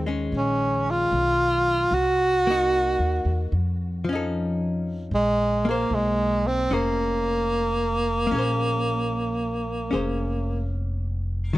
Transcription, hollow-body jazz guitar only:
Already playing: D#3
0.06 G#3 C#4
2.47 A#3 D#4
2.52 F#4
4.05 F3
4.09 C#4 D#4
4.15 A4
5.65 A#3 G#4
5.71 C5
6.71 C#4 G#4 C5
8.27 A#3
8.31 C#4 G#4
8.38 C5
9.91 C#4 G#4 C5
11.53 D#3

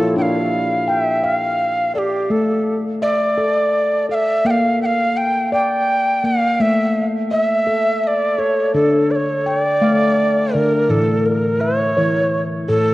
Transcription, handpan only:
Already playing: F3 A#3 F4
0.00 E4
0.16 D4
0.88 G5
1.23 F5
1.95 D5
2.30 A3
3.02 E5
3.38 A4
4.09 A4
4.45 A#3
5.52 D5
6.24 A#3
6.60 A3
7.31 E5
7.67 A4
8.38 A4
8.74 D3 D4
9.46 G5
9.82 A3 F5
10.54 D3 D5
10.89 A2 E3
11.61 E5
11.97 E3 C#5
12.68 A2 A4

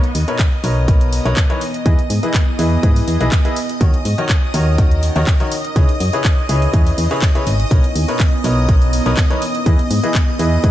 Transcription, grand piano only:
0.28 B2 D#4 A#4 B4 C#5
0.64 B2 D#4 A#4 B4 C#5
0.88 B2 D#4 A#4 B4 C#5
1.25 B2 D#4 A#4 B4 C#5
1.50 E3 D#4 A#4 B4 C#5
1.86 E3 E4 G#4 B4 D#5
2.23 E3 E4 G#4 B4 D#5
2.59 E3 E4 G#4 B4 D#5
2.83 E3 E4 G#4 B4 D#5
3.21 E3 E4 G#4 B4 D#5
3.45 E4 G#4 B4 D#5
3.81 D#3 D#4 F#4 A#4 C#5
4.18 D#3 D#4 F#4 A#4 C#5
4.54 D#3 D#4 F#4 A#4 C#5
4.78 D#3 D#4 F#4 A#4 C#5
5.16 D#3 D#4 F#4 A#4 C#5
5.40 D#3 D#4 F#4 A#4 C#5
5.76 C#3 E4 G#4 B4 C#5
6.13 C#3 E4 G#4 B4 C#5
6.49 C#3 E4 G#4 B4 C#5
6.73 C#3 E4 G#4 B4 C#5
7.11 C#3 E4 G#4 B4 C#5
7.35 C#3 E4 G#4 B4 C#5
7.71 B2 D#4 A#4 B4 C#5
8.08 B2 D#4 A#4 B4 C#5
8.44 B2 D#4 A#4 B4 C#5
8.69 D#4 A#4 B4 C#5
9.06 B2 D#4 A#4 B4 C#5
9.30 E3 D#4 A#4 B4 C#5
9.66 E3 E4 G#4 B4 D#5
10.03 E3 E4 G#4 B4 D#5
10.39 E3 E4 G#4 B4 D#5
10.64 E3 E4 G#4 B4 D#5

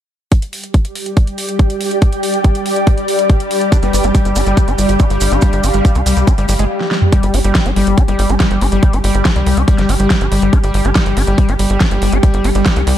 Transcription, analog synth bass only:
3.83 G1
3.93 G1
4.04 G1
4.25 G1
4.36 G1
4.47 G1
4.68 G1
4.78 G1
4.89 G1
5.10 G1
5.21 G1
5.32 G1
5.53 G1
5.64 G1
5.74 G1
5.95 C2
6.06 C2
6.17 C2
6.38 G1
6.49 G1
6.59 G1
7.23 G1
7.34 G1
7.44 G1
7.66 G1
7.76 G1
7.87 G1
8.08 G1
8.19 G1
8.30 G1
8.51 G1
8.61 G1
8.72 G1
8.93 G1
9.04 G1
9.15 G1
9.36 C2
9.46 C2
9.57 C2
9.78 G1
9.89 G1
10.00 G1
10.21 G1
10.32 G1
10.42 G1
10.64 G1
10.74 G1
10.85 G1
11.06 G1
11.17 G1
11.27 G1
11.49 G1
11.59 G1
11.70 G1
11.91 G1
12.02 G1
12.12 G1
12.34 G1
12.44 G1
12.55 G1
12.76 C2
12.87 C2

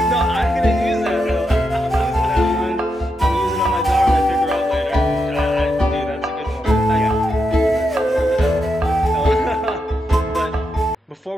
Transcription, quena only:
Already playing: A5
0.35 G5
0.43 F5
1.06 D5
1.48 E5
1.70 F5
1.90 G5
2.13 A5
3.20 B5
3.84 G5
4.48 D5
4.90 F5
4.94 E5
5.34 D5
6.67 A5 B5
7.23 G5
7.31 E5
7.97 C5
8.41 D5
8.62 E5
8.84 G5
9.06 A5
10.13 C6
10.35 C6
10.78 A5

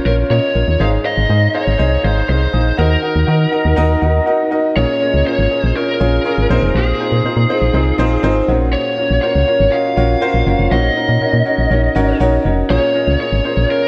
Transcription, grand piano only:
Already playing: A#2 C#4 F4 A#4 C#5
0.05 C#4 F4 A#4 C#5
0.30 C#4 F4 A#4 D#5
0.55 C#4 F4 A#4 C#5
0.80 G#2 D#4 G#4 C5 D#5
1.04 D#4 G#4 C5 F5
1.29 D#4 G#4 C5 D#5
1.54 D#4 G#4 C5 F5
1.78 D#4 G#4 C5 D#5
2.03 D#4 G#4 C5 F5
2.28 D#4 G#4 C5 D#5
2.53 D#4 G#4 C5 D#5
2.77 D#3 D#4 F#4 A#4 D#5
3.02 D#4 F#4 A#4 D#5
3.27 D#4 F#4 A#4 D#5
3.51 D#4 F#4 A#4 D#5
3.76 D#4 F#4 A#4 D#5
4.01 D#4 F#4 A#4 D#5
4.26 D#4 F#4 A#4 D#5
4.51 D#4 F#4 A#4 D#5
4.75 A#2 C#4 F4 G#4 A#4 C#5
5.01 C#4 F4 G#4 A#4 D#5
5.25 C#4 F4 G#4 A#4 C#5
5.50 C#4 F4 G#4 A#4 C#5
5.75 C#4 F4 G#4 A#4 C#5
6.00 C#4 F4 G#4 A#4 C#5
6.24 C#4 F4 G#4 A#4 C#5
6.50 A#2 C4 D#4 F4 G#4 C5
6.99 C4 D#4 F4 G#4 C5
7.24 C4 D#4 F4 G#4 C5
7.49 C4 D#4 F4 G#4 C5
7.74 C4 D#4 F4 G#4 C5
7.98 C4 D#4 F4 G#4 C5
8.23 C4 D#4 F4 G#4 C5
8.48 A#2 C#4 F4 F#4 A#4 C#5
8.97 C#4 F4 F#4 A#4 C#5
9.22 C#4 F4 F#4 A#4 C5
9.47 C#4 F4 F#4 A#4 C#5
9.72 C#4 F4 F#4 A#4 D#5
9.97 C#4 F4 F#4 A#4 C#5
10.21 C#4 F4 F#4 A#4 C5
10.46 C#4 F4 F#4 A#4 C#5
10.71 A#2 C#4 D#4 F#4 A#4 C#5
10.96 C#4 D#4 F#4 A#4 C#5
11.21 C#4 D#4 F#4 A#4 C#5
11.45 C#4 D#4 F#4 A#4 C#5
11.70 C#4 D#4 F#4 A#4 C#5
11.95 C#4 D#4 F#4 A#4 C#5
12.20 C#4 D#4 F#4 A#4 C#5
12.45 C#4 D#4 F#4 A#4 C#5
12.69 A#2 C#4 F4 G#4 A#4 C#5
12.94 C#4 F4 G#4 A#4 D#5
13.19 C#4 F4 G#4 A#4 C#5
13.44 C#4 F4 G#4 A#4 C5
13.69 C#4 F4 G#4 A#4 C#5

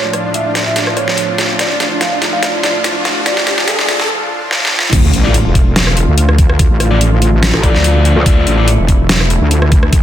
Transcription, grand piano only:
0.04 D4
0.13 D4
0.25 D4
0.34 E5
0.45 D4
0.55 D4
0.66 E5
0.76 D4
0.87 D4
0.97 C#5
1.59 D5
1.70 D4
1.80 D4
1.91 D4
2.01 F5
2.12 D4
2.22 D4
2.33 F5
2.43 D4
2.54 D4
2.63 D5
3.26 D5
3.37 D4
3.47 D4
3.58 D4
3.68 A4
3.79 D4
3.89 D4
4.00 A4

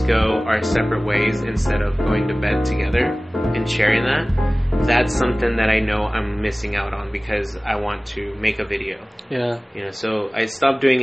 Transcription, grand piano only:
Already playing: A#3 C4 D#4 F#4
0.28 A#3 C4 D#4 F#4
0.62 A3 C4 D#4 F4
0.70 A3 C4 D#4 F4
1.14 G#3 C4 C#4 F4
1.65 G#3 C4 C#4 F4
1.99 A3 C4 D#4 F4
2.08 A3 C4 D#4 F4
2.50 A#3 C4 D#4 F#4
3.00 A#3 C4 D#4 F#4
3.34 A3 C4 D#4 F4
3.44 A3 C4 D#4 F4
3.86 G#3 C4 C#4 F4
4.37 G#3 C4 C#4 G#4
4.72 A3 C4 D#4 F4
4.79 A3 C4 D#4 F4
5.13 G#3 C4 C#4 F4

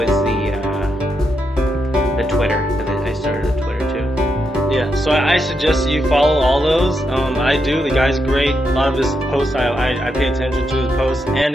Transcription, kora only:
Already playing: C3 G3 D4 E4
0.08 G2
0.26 A4
0.63 G2
1.00 D3
1.38 E4
1.57 C3
1.94 G3 D4
2.31 G2
2.50 A4
2.87 G2
3.24 D3
3.62 E4
3.80 C3
4.17 G3 D4
4.55 G2
4.73 D5
4.92 G4
5.11 D3
5.29 C5
5.48 C5
5.67 C3
6.04 C5
6.23 C4
6.41 F4
6.60 E4
6.78 G2
6.97 D5
7.16 G4
7.35 D3
7.54 C5
7.72 C5
7.90 C3
8.28 C5
8.46 C4
8.65 F4
8.84 E4
9.02 G2
9.21 D5
9.39 G4
9.58 D3
9.77 C5
9.96 C5
10.15 C3
10.52 C5
10.71 C4
10.89 F4
11.08 E4
11.27 G2

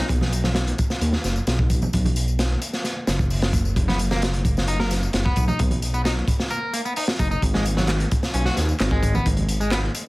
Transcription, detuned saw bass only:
0.09 B1
1.01 D#2
1.24 F#1
1.47 B1
1.94 B1
3.07 F#1
5.14 F#1
5.37 B1
5.60 B1
7.19 F#1
7.42 G#1
8.34 B1
8.57 D#2
8.80 G#1
9.26 G#1

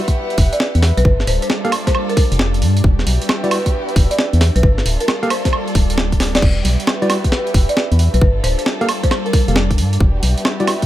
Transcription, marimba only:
0.53 D5
0.60 D5
0.97 B4
1.05 B4
1.28 C5
1.42 C5
1.87 C5
1.95 C5
2.09 A#4
2.17 A#4
4.11 D5
4.56 B4
4.63 B4
5.01 A#4
5.30 C5
5.45 C5
6.35 D5
7.69 D5
8.14 B4
8.21 B4
8.44 C5
8.59 C5
9.04 C5
9.11 C5
9.26 A#4
9.33 A#4

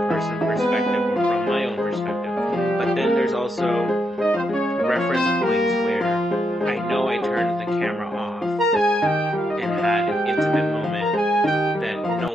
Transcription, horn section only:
Already playing: G#3 G#4
0.14 G#3 G#4
0.43 G#3 G#4
0.58 B3 B4
1.19 F3 F4
1.80 D#3 D#4
1.95 F3 F4
2.25 G#3 G#4
2.55 G3 G4
2.85 G3 G4
3.00 A#3 A#4
3.61 G#3 G#4
4.20 D#4 D#5
4.36 C4 C5
4.52 C#4 C#5
4.82 D#4 D#5
4.97 C#4 C#5
5.12 C4 C5
5.42 A#3 A#4
6.02 F3 F4
6.62 D#3 D#4
6.78 F3 F4
7.07 G#3 G#4
7.22 F3 F4
8.59 A#4 A#5
8.74 G#4 G#5
9.05 G4 G5
9.36 F4 F5
9.50 D#4 D#5
9.66 D#4 D#5
9.82 F4 F5
10.10 G4 G5
10.26 G4 G5
11.01 A#4 A#5
11.16 G#4 G#5
11.44 G4 G5
11.92 D#4 D#5
12.07 A#4 A#5
12.21 F4 F5

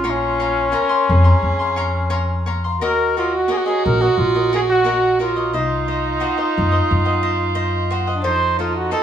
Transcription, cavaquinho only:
0.04 C#5 F5 A#5 C6
0.40 C#5 F5 A#5 C6
0.72 C#5 F5 A#5 C6
0.89 F5 A#5 C6
1.24 F5 A#5 C6
1.59 F5 A#5 C6
1.76 C#5 F5 A#5 C6
2.10 C#5 F5 A#5 C6
2.46 C#5 F5 A#5 C6
2.64 F5 A#5 C6
2.81 F#4 A#4 C#5 D#5
3.17 F#4 A#4 C#5 D#5
3.48 F#4 A#4 C#5 D#5
3.66 A#4 C#5 D#5
4.01 A#4 C#5 D#5
4.35 A#4 C#5 D#5
4.53 F#4 A#4 C#5 D#5
4.84 F#4 A#4 C#5 D#5
5.19 F#4 A#4 C#5 D#5
5.36 A#4 C#5 D#5
5.53 C5 D#5
5.88 C5 D#5
6.20 F#4 C5 D#5 F#5
6.38 C5 D#5
6.72 C5 D#5
7.05 C5 D#5 F#5
7.23 C5 D#5
7.55 C5 D#5
7.90 F#4 C5 D#5 F#5
8.07 C5 D#5 F#5
8.24 F4 A4 C5 D#5
8.59 F4 A4 C5 D#5
8.91 F4 A4 C5 D#5

